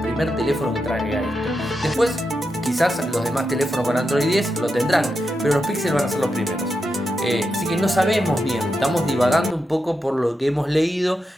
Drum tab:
HH |----------------|--o---o---o-o-o-|--o---o---o---o-|--o---o---o-o-o-|
SH |----------------|xx-xxx-xxx-xxx-x|xx-xxx-xxx-xxx-x|xx-xxx-xxx-xxx-x|

HH |--o---o---o---o-|
SH |xx-xxx-xxx-xxx-x|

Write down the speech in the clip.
primer teléfono que traiga esto. Después, quizás los demás teléfonos con Android 10 lo tendrán, pero los Pixel van a ser los primeros. Eh, así que no sabemos bien, estamos divagando un poco por lo que hemos leído,